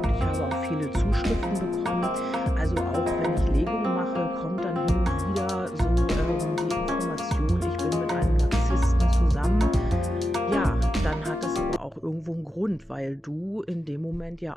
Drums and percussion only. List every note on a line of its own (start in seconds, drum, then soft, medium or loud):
0.04 kick loud
0.04 low woodblock medium
0.04 shaker soft
0.21 tabla ge medium
0.21 shaker soft
0.34 shaker medium
0.51 low woodblock medium
0.51 shaker soft
0.65 shaker soft
0.82 shaker soft
0.95 kick medium
0.95 tabla tin medium
0.95 low woodblock medium
0.95 shaker medium
1.13 shaker soft
1.25 kick medium
1.25 snare medium
1.25 tabla tin medium
1.25 shaker soft
1.43 tabla na soft
1.43 low woodblock medium
1.43 shaker soft
1.55 tabla tin medium
1.55 shaker medium
1.73 shaker soft
1.86 low woodblock medium
1.86 shaker soft
2.03 tabla tin medium
2.03 shaker soft
2.16 shaker medium
2.34 low woodblock medium
2.34 shaker soft
2.46 kick loud
2.46 shaker soft
2.64 tabla ge medium
2.64 shaker soft
2.77 low woodblock medium
2.77 shaker medium
2.94 shaker soft
3.06 tabla na medium
3.06 shaker soft
3.25 low woodblock medium
3.25 shaker soft
3.37 kick medium
3.37 tabla tin medium
3.37 shaker medium
3.55 shaker soft
4.88 kick loud
4.88 open hi-hat medium
4.88 shaker soft
5.06 open hi-hat soft
5.06 tabla ge medium
5.06 low woodblock medium
5.06 shaker soft
5.19 shaker medium
5.36 open hi-hat soft
5.36 shaker soft
5.49 open hi-hat medium
5.49 shaker soft
5.67 shaker soft
5.79 kick loud
5.79 tabla tin medium
5.79 low woodblock medium
5.79 shaker medium
5.97 open hi-hat soft
5.97 shaker soft
6.09 kick medium
6.09 snare medium
6.09 open hi-hat medium
6.09 tabla tin medium
6.09 shaker soft
6.27 tabla na soft
6.40 tabla tin medium
6.40 shaker medium
6.58 open hi-hat soft
6.58 low woodblock medium
6.58 shaker soft
6.70 open hi-hat medium
6.70 shaker soft
6.88 open hi-hat soft
6.88 tabla tin medium
7.01 shaker medium
7.18 open hi-hat soft
7.18 shaker soft
7.31 kick loud
7.31 open hi-hat medium
7.31 low woodblock medium
7.31 shaker soft
7.49 open hi-hat soft
7.49 tabla ge medium
7.49 shaker soft
7.62 shaker medium
7.79 open hi-hat soft
7.79 shaker soft
7.92 open hi-hat medium
7.92 shaker soft
8.09 open hi-hat soft
8.09 low woodblock medium
8.09 shaker soft
8.21 kick loud
8.21 tabla tin soft
8.21 shaker medium
8.39 open hi-hat soft
8.39 shaker soft
8.52 kick medium
8.52 snare medium
8.52 open hi-hat medium
8.52 shaker soft
8.83 tabla ge medium
8.83 low woodblock medium
8.83 shaker medium
9.00 open hi-hat soft
9.00 tabla tin medium
9.00 shaker soft
9.13 open hi-hat medium
9.13 shaker soft
9.31 kick medium
9.31 open hi-hat soft
9.44 shaker medium
9.61 open hi-hat soft
9.61 tabla na medium
9.61 low woodblock medium
9.61 shaker soft
9.74 kick loud
9.74 open hi-hat medium
9.74 shaker soft
9.91 open hi-hat soft
9.91 tabla ge medium
9.91 shaker soft
10.04 shaker medium
10.22 open hi-hat soft
10.22 shaker soft
10.34 open hi-hat medium
10.34 low woodblock medium
10.34 shaker soft
10.52 shaker soft
10.65 kick loud
10.65 tabla tin medium
10.65 shaker medium
10.82 open hi-hat soft
10.82 shaker soft
10.95 kick medium
10.95 snare medium
10.95 open hi-hat medium
10.95 tabla tin medium
10.95 shaker soft
11.13 tabla na soft
11.13 low woodblock medium
11.25 tabla tin medium
11.25 shaker medium
11.43 open hi-hat soft
11.43 shaker soft
11.56 open hi-hat medium
11.56 shaker soft
11.73 open hi-hat soft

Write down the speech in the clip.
Und ich habe auch viele Zuschriften bekommen. Also auch wenn ich Legungen mache, kommt dann hin und wieder so ähm, die Information, ich bin mit einem Narzissten zusammen. Ja, dann hat es aber auch irgendwo einen Grund, weil du in dem Moment ja